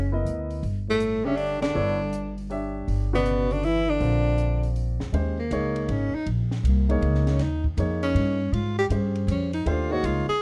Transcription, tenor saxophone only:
Already playing: C#4
0.90 A3
1.25 C#4
1.37 D4
1.62 D4
3.15 B3
3.52 D4
3.64 E4
3.90 D4
5.39 A#3
5.90 C#4
6.15 D#4
6.68 A#3
7.28 C#4
7.42 D#4
8.03 C#4
8.53 F4
8.79 G4
9.30 C#4
9.54 D#4
9.67 F4
9.92 F#4
10.06 F4
10.29 G#4

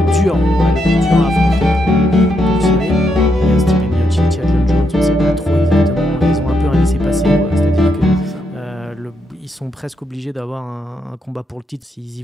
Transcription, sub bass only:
Already playing: E2
0.33 B1
0.83 A1
1.10 A1
1.36 B1
1.60 C#2
1.86 D2
2.38 A1
2.89 D2
3.14 B1
3.39 C#2
3.66 D2
3.91 E2
4.43 B1
4.95 A1
5.46 E2
5.95 E1
6.20 D2
6.45 C#2
6.72 B1
6.98 A1
7.50 E2
8.00 D2

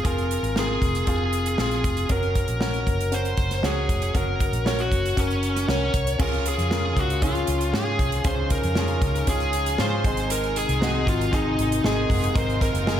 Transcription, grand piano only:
Already playing: C4 F4 G#4
0.03 C4 F4 G#4
0.56 C4 F4 A#4
1.07 C4 F4 G#4
1.58 C4 F4 G#4
2.09 C#4 F#4 A#4
2.60 C#4 F#4 A#4
3.12 C#4 F#4 A#4
3.63 C#4 F#4 C#5
4.14 C#4 F#4 A#4
4.66 C#4 F#4 C#5
5.17 C#4 F#4 A#4
5.68 C#4 F#4 A#4
6.19 C#3 C#4 F4 G#4
6.71 C#4 F4 A#4
7.23 C#4 F4 G#4
7.73 C#4 F4 G#4
8.24 C#3 C#4 F4 G#4
8.76 C#4 F4 G#4
9.27 C#4 F4 G#4
9.79 C#4 F4 G#4
10.04 G#2 C4 D#4 G#4
10.81 C4 D#4 F#4
11.31 C4 D#4 G#4
11.84 C4 D#4 G#4
12.10 G#2
12.35 C4 D#4 A#4
12.86 C4 D#4 G#4

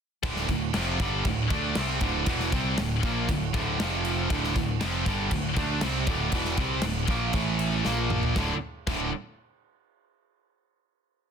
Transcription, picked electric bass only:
0.23 D1
0.48 D1
0.75 F1
1.00 G1
1.25 D1
1.50 D2
1.76 C2
2.02 D1
2.27 E1
2.52 C2
2.79 D1
3.03 A#1
3.28 D1
3.54 D1
3.80 F1
4.30 D1
4.56 D1
4.81 F1
5.06 G1
5.31 D1
5.57 D2
5.82 C2
6.07 D1
6.32 E1
6.58 C2
6.83 D1
7.08 A#1
7.34 A1
7.86 A#1
8.36 D1
8.87 D1

